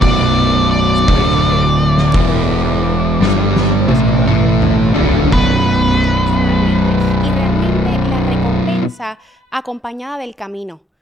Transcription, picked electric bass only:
0.02 B0
1.09 D1
2.14 E1
3.20 G1
3.88 A1
4.26 A1
4.94 D1
5.32 B0

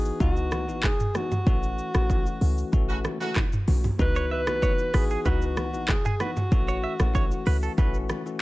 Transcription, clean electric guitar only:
4.16 C#5
4.31 E5
4.63 C#5
4.94 B4
5.11 G#4
5.26 B4
6.06 G#4
6.21 B4
6.68 C#5
6.84 E5
7.15 C#5
7.47 B4
7.63 A4
7.78 B4

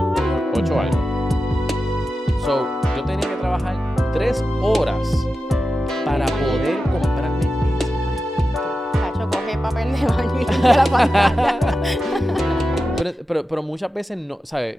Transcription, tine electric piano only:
Already playing: D4 F#4 G4 D5
0.15 C4 E4 F#4 B4
0.91 B3 D4 F#4 A4
2.43 B3 D4 F#4 A4
3.96 C4 E4 G4 C5
5.50 C4 E4 G4 D5
7.01 D4 F#4 A4 B4
8.54 D4 F#4 A4 B4
10.07 D4 F#4 G4 A#4
10.17 B4
11.60 D4 F#4 G4 B4
12.37 C4 E4 F#4 A#4
12.46 B4

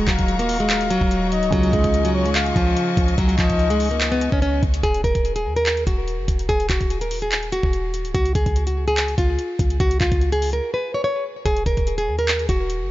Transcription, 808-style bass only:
0.08 D#1
1.01 D#1
1.43 C#1
1.53 C#2
1.73 C#2
2.56 C#2
2.97 C#2
3.18 C#2
3.39 C#2
4.32 C#2
4.63 C#2
4.83 D#1
5.04 D#1
5.45 D#2
5.87 D#1
6.18 F#1
6.28 D#1
6.49 D#1
6.70 D#1
7.63 D#1
8.05 C#1
8.15 C#2
8.35 C#2
8.46 C#2
9.18 C#2
9.59 C#2
9.80 C#2
10.01 C#2
10.12 C#2
11.46 D#1
11.66 D#1
12.08 D#2
12.49 D#1
12.81 F#1

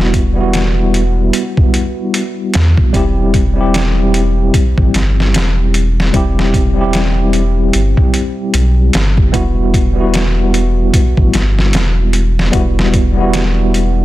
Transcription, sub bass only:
Already playing: E1
2.55 E2
2.94 E1
4.78 A1
4.95 G1
5.34 E1
6.14 E1
7.75 G1
8.54 B1
8.95 G1
9.34 E1
11.18 A1
11.34 G1
11.74 E1
12.54 E1

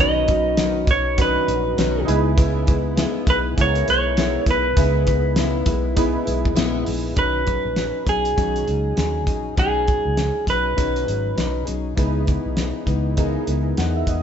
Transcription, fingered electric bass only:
Already playing: B1
0.87 B1
1.48 A#1
1.78 B1
2.08 C#2
3.27 B1
3.57 C#2
3.88 B1
4.46 B1
4.77 C#2
5.66 B1
6.28 B1
6.58 A#1
6.88 A#1
7.16 B1
7.65 A#1
8.07 B1
8.38 B1
8.68 C#2
8.97 D#2
9.27 A#1
9.58 B1
10.05 C#2
10.47 B1
10.78 B1
11.08 G#1
11.38 B1
11.68 B1
11.97 C#2
12.46 B1
12.87 C#2
13.47 C#2
13.78 E2
14.07 E1

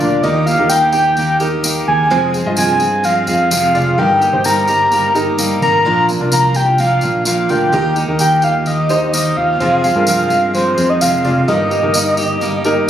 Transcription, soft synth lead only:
Already playing: D5
0.23 D#5
0.46 F5
0.69 G5
0.93 G5
1.87 G#5
2.57 G#5
3.05 F5
3.28 F5
3.51 F5
3.99 G5
4.46 A#5
4.69 A#5
5.62 A#5
6.33 A#5
6.56 G5
6.80 F5
7.27 F5
7.50 G5
8.20 G5
8.44 F5
8.67 D#5
9.14 D#5
9.37 F5
9.84 F5
10.07 F5
10.54 C5
10.90 D#5
11.01 F5
11.48 D#5

